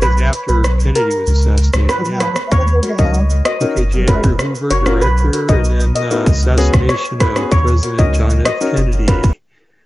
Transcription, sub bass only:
0.02 B1
0.49 B1
1.27 C#2
1.73 C#2
2.52 D#2
2.99 C#2
3.76 F#1
4.24 F#1
4.70 F#1
5.01 B1
5.49 B1
6.26 C#2
6.74 C#2
7.52 D#2
7.99 C#2
8.77 F#1
9.24 F#1

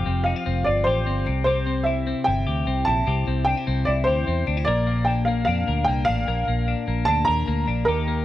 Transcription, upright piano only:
Already playing: G5
0.24 F5
0.64 D5
0.84 C5
1.44 C5
1.84 E5
2.24 G5
2.85 A5
3.45 G5
3.85 D5
4.04 C5
4.65 D5
5.05 G5
5.25 F5
5.45 F5
5.85 G5
6.05 F5
7.05 A5
7.25 A#5
7.85 A#4

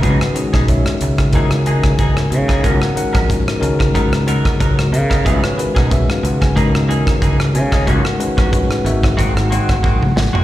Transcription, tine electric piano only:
0.00 D#3 G#3 C#4 F#4 B4
0.33 D#3 G#3 C#4 F#4 G#4
0.67 D#3 G#3 C#4 F#4 C#5 E5
1.31 D#3 G#3 C#4 F#4 A#4
1.67 G#5
2.62 D#3 G#3 C#4 F#4 A#4 F#5
2.95 D#3 G#3 C#4 F#4 A#4 F#5
3.28 D#3 G#3 C#4 F#4 A#4
3.59 D#3 G#3 C#4 F#4 A#4
4.79 F#4
4.93 A#4
5.10 D#5
5.23 D#3 G#3 C#4 F#4 B4 E5
5.44 C#5
5.57 D#3 G#3 C#4 F#4 A#4 B4
5.78 D#5
5.90 D#3 G#3 C#4 F#4 B4 E5
6.11 F5
6.26 F#5
6.42 G#5
6.55 D#3 G#3 C#4 F#4 A#4 A#5
6.75 D#5
7.56 G#5
7.86 D#3 G#3 C#4 F#4 A#4 F#5
8.19 D#3 G#3 C#4 F#4 B4
8.51 D#3 G#3 C#4 F#4 B4
8.84 D#3 G#3 A#3 C4 F#4 E5
9.20 F#5
9.52 F#5

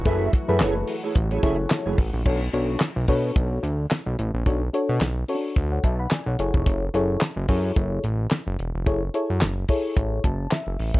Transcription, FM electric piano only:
0.05 E4 G#4 A4 B4
0.48 E4 G#4 A4 B4
1.43 E4 G#4 A4 C#5
2.25 D4 F#4 A4 C#5
2.53 D4 F#4 A4 C#5
3.08 D4 F#4 A4 C#5
4.46 D4 F#4 A4 C#5
4.73 D4 F#4 A4 C#5
5.28 C#4 F#4 A4 C#5
5.35 D4
5.72 C#5 F#5
5.84 E5 A5
5.99 F#5 B5
6.12 D5 G#5
6.27 C#5 F#5
6.39 E4 G#4 A4 C#5
6.94 E4 G#4 A4 C#5
7.49 E4 G#4 A4 C#5
8.86 E4 G#4 A4 C#5
9.14 E4 G#4 A4 C#5
9.69 E4 G#4 A4 C#5
10.25 A5
10.52 E5

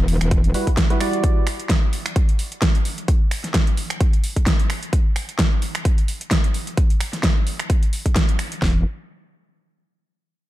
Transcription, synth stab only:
0.54 G3 E4 F#4 B4
0.90 G3 E4 F#4 B4
1.01 G3 E4 F#4 D5

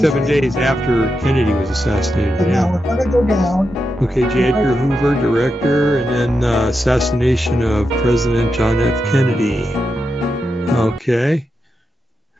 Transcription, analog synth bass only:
0.09 A#1
0.30 B1
0.56 A#1
0.77 F#1
1.21 E2
1.68 C#2
1.93 D2
2.13 D#2
2.40 F#2
2.60 F2
2.85 D#2
3.05 C#2
3.51 E1
3.77 F1
3.97 F#1
4.23 G#1
4.43 A#1
4.69 F#1
4.89 A#1
5.35 G#1
5.61 F#1
5.81 G#1
6.07 A#1
6.28 B1
6.53 C#2
6.74 B1
7.20 D#2
7.66 C#2
7.91 A#1
8.12 G#1
8.37 A#1
8.58 B1
9.04 G#2
9.50 F#1
9.75 A#1
9.96 C#2
10.42 F2
10.88 E1

